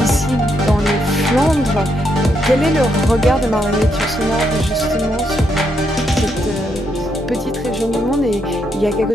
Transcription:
Already playing: sub bass G1, ambient pad G3 A#3 F4
0.00 supersaw synth G3 D4 A4 A#4 G5, digital synth lead G5
0.09 supersaw synth G3 D4 A4 A#4 F5, digital synth lead F5, synth pluck G5, kick, closed hi-hat
0.29 closed hi-hat
0.39 synth pluck F5
0.48 closed hi-hat
0.59 supersaw synth G3 D4 A4 A#4 G5, digital synth lead G5
0.68 synth pluck F5, kick, closed hi-hat
0.79 supersaw synth G3 D4 A4 A#4 F5, digital synth lead F5
0.88 clap, closed hi-hat
1.07 supersaw synth G3 D4 A4 A#4 G5, digital synth lead G5, closed hi-hat
1.18 supersaw synth G3 D4 A4 A#4 G5, digital synth lead G5
1.27 synth pluck G5, clap, closed hi-hat
1.37 supersaw synth G3 D4 A4 A#4 G5, digital synth lead G5, closed hi-hat
1.42 closed hi-hat
1.46 kick, closed hi-hat
1.50 closed hi-hat
1.53 synth pluck G5, closed hi-hat
1.66 supersaw synth G3 D4 A4 A#4 F5, digital synth lead F5, closed hi-hat
1.76 synth pluck G5
1.86 closed hi-hat
2.05 synth pluck A5, closed hi-hat
2.16 supersaw synth G3 D4 A4 A#4 G5, digital synth lead G5
2.25 kick, closed hi-hat
2.35 supersaw synth G3 D4 A4 A#4 F5, synth pluck F5, digital synth lead F5
2.44 clap, closed hi-hat
2.64 supersaw synth G3 D4 A4 A#4 G5, digital synth lead G5, closed hi-hat
2.74 supersaw synth G3 D4 A4 A#4 G5, digital synth lead G5
2.84 closed hi-hat
2.94 supersaw synth G3 D4 A4 A#4 G5, synth pluck D5, digital synth lead G5, closed hi-hat
2.99 closed hi-hat
3.03 kick, closed hi-hat
3.07 closed hi-hat
3.10 closed hi-hat
3.23 sub bass D#1, supersaw synth D#3 D#4 G4 D5 F5, ambient pad D#3 G4 D5, synth pluck D#5, digital synth lead F5, kick, closed hi-hat
3.42 closed hi-hat
3.53 synth pluck D5
3.62 closed hi-hat
3.73 supersaw synth D#3 D#4 G4 D5 G5, digital synth lead G5
3.82 synth pluck D5, kick, closed hi-hat
3.92 supersaw synth D#3 D#4 G4 D5 F5, digital synth lead F5
4.01 clap, closed hi-hat
4.21 supersaw synth D#3 D#4 G4 D5 G5, digital synth lead G5, closed hi-hat
4.31 supersaw synth D#3 D#4 G4 D5 G5, digital synth lead G5
4.40 synth pluck D#5, clap, closed hi-hat
4.51 supersaw synth D#3 D#4 G4 D5 G5, digital synth lead G5, closed hi-hat
4.55 closed hi-hat
4.60 kick, closed hi-hat
4.63 closed hi-hat
4.67 closed hi-hat
4.71 synth pluck D#5
4.80 supersaw synth D#3 D#4 G4 D5 F5, digital synth lead F5, closed hi-hat
4.90 synth pluck D#5
4.99 closed hi-hat
5.19 synth pluck F5, closed hi-hat
5.29 supersaw synth D#3 D#4 G4 D5 G5, digital synth lead G5
5.39 kick, closed hi-hat
5.49 supersaw synth D#3 D#4 G4 D5 F5, synth pluck D5, digital synth lead F5
5.58 clap, closed hi-hat
5.78 supersaw synth D#3 D#4 G4 D5 G5, digital synth lead G5, closed hi-hat
5.88 supersaw synth D#3 D#4 G4 D5 G5, digital synth lead G5
5.97 snare, closed hi-hat
6.08 supersaw synth D#3 D#4 G4 D5 G5, digital synth lead G5, synth pluck G5, kick, snare, closed hi-hat
6.12 closed hi-hat
6.17 kick, snare, closed hi-hat
6.20 closed hi-hat
6.24 snare, closed hi-hat
6.35 sub bass F1, ambient pad F3 D4 A4, supersaw synth F3 D4 G4 A4 F5, synth keys F4 C5 D5, closed hi-hat, crash, impact
6.39 synth keys A5
6.56 closed hi-hat
6.76 closed hi-hat
6.86 supersaw synth F3 D4 G4 A4 G5
6.93 synth keys F4 C5 D5 A5, closed hi-hat
7.06 supersaw synth F3 D4 G4 A4 F5
7.15 closed hi-hat
7.35 supersaw synth F3 D4 G4 A4 G5, closed hi-hat
7.45 supersaw synth F3 D4 G4 A4 G5
7.54 closed hi-hat
7.65 supersaw synth F3 D4 G4 A4 G5, closed hi-hat
7.74 closed hi-hat
7.77 closed hi-hat
7.80 closed hi-hat
7.91 supersaw synth F3 D4 G4 A4 F5, synth keys F4 C5 D5 A5, closed hi-hat
8.13 closed hi-hat
8.33 closed hi-hat
8.43 supersaw synth F3 D4 G4 A4 G5
8.50 synth keys F4 C5 D5 A5, closed hi-hat
8.63 supersaw synth F3 D4 G4 A4 F5
8.72 closed hi-hat
8.92 supersaw synth F3 D4 G4 A4 G5, closed hi-hat
9.02 supersaw synth F3 D4 G4 A4 G5

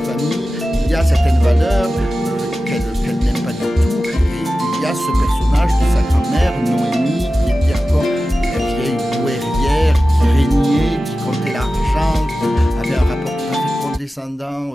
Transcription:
Already playing: string machine D3 F3 G3 A#3, nylon-string guitar A#3 D4 F4 A4
0.04 cabasa
0.18 open hi-hat, cabasa
0.31 cross-stick, cabasa
0.46 open hi-hat
0.60 vibraphone E5, cabasa
0.73 sub bass D1, open hi-hat, cabasa
0.87 kick, cabasa
1.01 sub bass D2, open hi-hat
1.14 vibraphone F5, kick, cross-stick, cabasa
1.28 open hi-hat, cabasa
1.40 nylon-string guitar A#3 D4 F4 A#4, cabasa
1.56 open hi-hat
1.70 sub bass G1, vibraphone G5, cabasa
1.83 open hi-hat, cabasa
1.94 sub bass G1, nylon-string guitar A#3 D4, kick, cabasa
1.98 nylon-string guitar F4 A4
2.11 open hi-hat
2.25 cabasa
2.38 open hi-hat, cabasa
2.53 cross-stick, cabasa
2.66 open hi-hat, claves
2.79 kick, cabasa
2.94 sub bass D1, open hi-hat, cabasa
3.08 cabasa
3.21 sub bass G1, open hi-hat
3.35 cross-stick, cabasa
3.49 open hi-hat, cabasa
3.60 nylon-string guitar A#3 D4 F4 A#4, cabasa
3.76 sub bass D2, open hi-hat
3.90 cabasa
4.04 open hi-hat, cabasa, claves
4.13 string machine D3 A3 C4, nylon-string guitar C4 E4, kick
4.17 sub bass D2, nylon-string guitar F4 A4, synth texture G4 G5, cabasa
4.45 vibraphone A5, cabasa
4.59 vibraphone C6, open hi-hat, cabasa
4.73 cross-stick, cabasa
4.86 open hi-hat
5.00 vibraphone C6, cabasa
5.13 sub bass A1, open hi-hat, cabasa
5.27 vibraphone A5, kick, cabasa
5.41 sub bass A1, open hi-hat
5.54 kick, cross-stick, cabasa
5.69 vibraphone G5, open hi-hat, cabasa
5.80 nylon-string guitar C4 E4 F4 C5, cabasa
5.95 open hi-hat
6.09 sub bass D2, vibraphone G5, cabasa
6.24 open hi-hat, cabasa
6.31 nylon-string guitar C4, vibraphone G5
6.36 sub bass D2, nylon-string guitar D4 F4, vibraphone F5, kick, cabasa
6.41 nylon-string guitar A4
6.66 cabasa
6.77 open hi-hat, cabasa
6.92 vibraphone E5, cross-stick, cabasa
7.06 open hi-hat
7.20 kick, cabasa
7.33 sub bass A1, open hi-hat, cabasa
7.47 vibraphone D5, kick, cabasa
7.61 sub bass D2, open hi-hat
7.75 kick, cross-stick, cabasa
7.88 sub bass D2, open hi-hat, cabasa
8.00 nylon-string guitar C4 E4 F4 C5, cabasa
8.05 vibraphone D5
8.16 open hi-hat
8.30 sub bass D1, vibraphone F5, kick, cabasa
8.43 open hi-hat, cabasa, claves
8.54 sub bass G1, string machine A#2 G3, nylon-string guitar A#3 D4, kick
8.58 nylon-string guitar F4 A4, vibraphone F5, cabasa
8.85 cabasa
8.98 open hi-hat, cabasa
9.12 cross-stick, cabasa
9.27 open hi-hat
9.41 vibraphone A#5, cabasa
9.54 sub bass D1, open hi-hat, cabasa
9.67 vibraphone A5, kick, cabasa
9.80 sub bass D2, open hi-hat
9.95 kick, cross-stick, cabasa
10.09 open hi-hat, cabasa
10.20 nylon-string guitar A#3 D4 F4 A#4, cabasa
10.37 open hi-hat
10.50 sub bass G1, vibraphone G5, cabasa
10.64 open hi-hat, cabasa
10.73 nylon-string guitar A#3 D4
10.77 sub bass G1, nylon-string guitar A3 F4, kick, cabasa
11.06 cabasa
11.18 open hi-hat, cabasa
11.33 cross-stick, cabasa
11.47 open hi-hat, claves
11.60 vibraphone A#5, kick, cabasa
11.74 sub bass D1, open hi-hat, cabasa
11.87 kick, cabasa
12.01 sub bass G1, open hi-hat
12.14 kick, cross-stick, cabasa
12.29 open hi-hat, cabasa, claves
12.41 nylon-string guitar A#3 D4 F4 A#4, cabasa
12.57 sub bass D2, open hi-hat
12.70 kick, cabasa
12.84 open hi-hat, cabasa, claves
12.94 sub bass D2, string machine F3 A3 C4, nylon-string guitar C4 E4, kick
12.99 nylon-string guitar F4 A4, cabasa
13.26 vibraphone F5, cabasa
13.38 open hi-hat, cabasa
13.52 vibraphone A5, cross-stick, cabasa
13.67 open hi-hat
13.81 cabasa
13.93 sub bass A1, open hi-hat, cabasa

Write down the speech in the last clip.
famille, il y a certaines valeurs euh, qu'elle n'aime pas du tout, et il y a ce personnage de sa grand-mère, Noémie, qui était encore euh, la vieille douairière, qui régnait, qui comptait l'argent, qui avait un rapport tout à fait condescendant